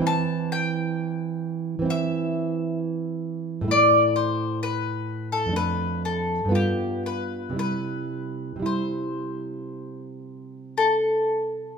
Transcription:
X:1
M:4/4
L:1/16
Q:1/4=62
K:C
V:1 name="Mandolin"
a2 g6 e4 z4 | d2 c2 B3 A B2 A2 G2 B2 | B4 c8 A4 |]
V:2 name="Nylon-string guitar"
[E,CE]8 [E,CE]8 | [A,,A,E]8 [F,,A,D]4 [G,,B,F]4 | [C,G,E]4 [C,G,E]12 |]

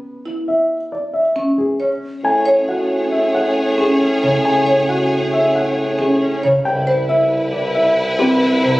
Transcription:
X:1
M:5/4
L:1/8
Q:1/4=136
K:Edor
V:1 name="Grand piano"
z2 e z d e z ^G z2 | [K:A] g z f z e f z G z2 | g z f z e f z G z2 | =g z e z d e z =G z2 |]
V:2 name="Violin section"
z8 z2 | [K:A] [Gc]8- [Gc]2- | [Gc]8- [Gc] z | [EB]8- [EB]2 |]
V:3 name="Marimba"
z E z4 C z c z | [K:A] z c F z4 C z c | z c F z4 C z c | z =c E z4 =C z c |]
V:4 name="Alto flute"
z8 z2 | [K:A] C C C C C C C C C C | C C C C C C C C C z | E E E E E E E E E E |]
V:5 name="Harp"
B,8 C2- | [K:A] C8 C C,- | C,8 C C, | z8 =C =C, |]
V:6 name="Bassoon" clef=bass
z8 z2 | [K:A] A,,8- A,,2- | A,,8- A,,2 | =C,,8- C,,2 |]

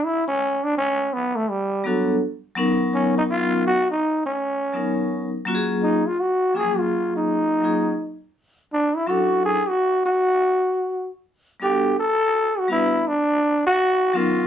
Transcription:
X:1
M:4/4
L:1/16
Q:"Swing 16ths" 1/4=83
K:Gb
V:1 name="Trombone"
_F D2 =D _D2 C =A, =G,2 _G,2 z4 | D E F2 G E2 D6 z3 | E F G2 A F2 E6 z3 | =D _F G2 A G2 G6 z3 |
=G2 =A3 ^F =E2 =D3 F3 ^E2 |]
V:2 name="Vibraphone"
z8 z2 [=G,C=D_G=A]2 z2 [_G,C_DEB]2- | [G,CDEB]4 z6 [G,CDEB]2 z2 [G,B,DFGA]2 | z4 [F,G,B,DFA]6 [G,B,DFA]2 z4 | z2 [G,D=D_F=A]2 z12 |
[=G,=B,=D^F=A]2 z4 [G,B,DF=B]2 z6 [^F,B,^C^D^A]2 |]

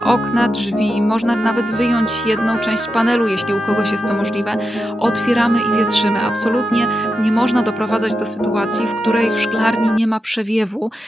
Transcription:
X:1
M:4/4
L:1/16
Q:"Swing" 1/4=144
K:Ab
V:1 name="Cor anglais"
A4 z8 F4 | E6 G2 F2 E2 F2 G2- | G12 z4 | G4 A4 B4 c2 A2 |
A4 F8- F2 z2 | z2 A2 B4 c4 B2 G2 |]
V:2 name="Upright piano"
[A,DFc]2 z [A,DFB]2 z [A,DFe] z [A,DFB]2 z [A,DFc] z [A,DFG]2 z | [B,EGd]2 z [B,EGd]2 z [B,EGd] z [B,EGe]2 z [B,EGd] z [B,EGd]2 z | [A,EGc]2 z [A,EGc]2 z [A,EGB] z [A,EGc]2 z [A,EGc] z [A,EGe]2 z | [A,EGc]2 z [A,EGc]2 z [A,EGc] z [A,EGe]2 z [A,EGc] z [A,EGB]2 z |
[A,EFc]2 z [A,EFc]2 z [A,EFG] z [A,EFG]2 z [A,EFc] z [A,EFc]2 z | [A,=DFB]2 z [A,DFc]2 z [A,DFc] z [A,DFA]2 z [A,DFG] z [A,DFB]2 z |]
V:3 name="Upright piano" clef=bass
[D,,D,]16 | [E,,E,]16 | [A,,,A,,]16 | [A,,,A,,]16 |
[A,,,A,,]16 | [B,,,B,,]16 |]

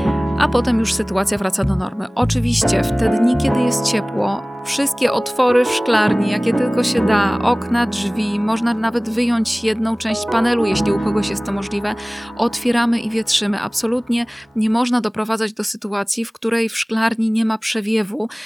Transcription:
X:1
M:4/4
L:1/16
Q:"Swing 16ths" 1/4=67
K:C#m
V:1 name="Grand piano"
z16 | z6 z [Gc]2 [FB] [EA] [DG]2 z3 | z12 z [Gd] [FB] [DG]- | [DG] z12 z3 |]
V:2 name="Grand piano"
[F,G,CE]8 z4 [A,^B,=D^E]2 [A,B,DE]2 | [C,G,B,CE]8 z4 [B,,F,A,CD]2 [B,,F,A,CD]2 | [E,,F,=G,^G,B,D]8 z8 | [C,,E,G,B,D]16 |]
V:3 name="Fingered electric bass" clef=bass
=D,,6 z C,, z2 A,,,2 ^A,,, ^B,,, z D,, | z16 | z16 | z16 |]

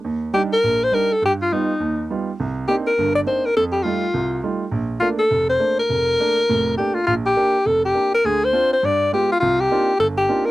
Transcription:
X:1
M:4/4
L:1/8
Q:"Swing" 1/4=205
K:Bb
V:1 name="Alto saxophone"
z2 G B2 c B A | G F ^D4 z2 | z2 G B2 d c B | A G F4 z2 |
z2 F A2 c2 B- | B6 G F | F G3 A G2 B | _A c2 c d2 G F |
F G3 A G2 B |]
V:2 name="Grand piano"
E,,2 [G,DE] z B,,,2 [G,DE] z | G,,2 [G,=B,^DF] z ^D,,2 [G,B,DF] z | C,,2 [B,CDE] z [G,,,G,,]2 [B,CDE] z | F,,2 [G,A,EF] z C,,2 [G,A,EF] z |
B,,,2 [A,B,D] z F,,,2 [A,B,D] z | F,,,2 [A,B,D] z [F,,,A,,]2 [A,B,D] z | B,,,2 [B,DG] z F,,,2 [B,DG] z | [D,,D,]2 [CDF] z G,,2 [_A,=B,FG] z |
C,,2 [B,CDEF] z G,,,2 [B,CDEF] z |]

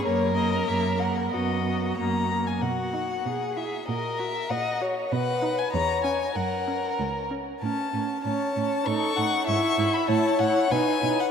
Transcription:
X:1
M:2/4
L:1/16
Q:1/4=96
K:F#mix
V:1 name="Violin"
c2 d2 e2 f2 | d4 a3 g | f6 e2 | d2 e2 f2 z2 |
f3 g a2 g2 | f4 z4 | [K:Alyd] a4 a4 | c'4 c'3 b |
a2 f2 g3 f |]
V:2 name="Violin"
A8 | F6 z2 | F4 G2 G2 | A4 d2 c2 |
B4 c4 | A6 z2 | [K:Alyd] z4 c4 | A2 f2 e4 |
c4 B4 |]
V:3 name="Viola"
A,2 A,2 A,2 A,2 | B,2 B,2 A,2 A,2 | z2 D2 z2 E2 | z2 F2 z2 F2 |
z2 D2 z2 C2 | z2 C2 z2 C2 | [K:Alyd] C2 C2 C2 C2 | D2 D2 E2 E2 |
E2 E2 D2 D2 |]
V:4 name="Cello" clef=bass
F,,4 F,,4 | F,,4 F,,4 | B,,4 B,,4 | A,,4 A,,4 |
B,,4 E,,4 | F,,4 C,,4 | [K:Alyd] A,,2 A,,2 A,,2 A,,2 | A,,2 A,,2 G,,2 G,,2 |
A,,2 A,,2 B,,2 B,,2 |]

